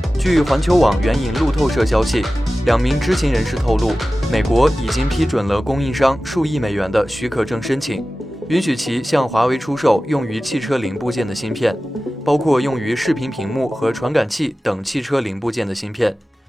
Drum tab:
HH |xxoxxxoxxxoxxxox|xxoxxxoxxxoxxxox|xxoxxooxxxoxxxox|----------------|
CP |---xx-------x---|----x-------x---|---xx-------x---|----------------|
SD |---r------r-r---|---r------r-----|---r------r-r-r-|---r------r--r--|
BD |o---o-o-o---o---|o---o---o---o---|o---o-o-o---o---|----------------|

HH |----------------|----------------|----------------|----------------|
CP |----------------|----------------|----------------|----------------|
SD |---r------r-r---|---r------r--r--|---r------r-r---|---r------r--r--|
BD |----------------|----------------|----------------|----------------|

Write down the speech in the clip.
据环球网援引路透社消息，两名知情人士透露，美国已经批准了供应商数亿美元的许可证申请，允许其向华为出售用于汽车零部件的芯片，包括用于视频屏幕和传感器等汽车零部件的芯片。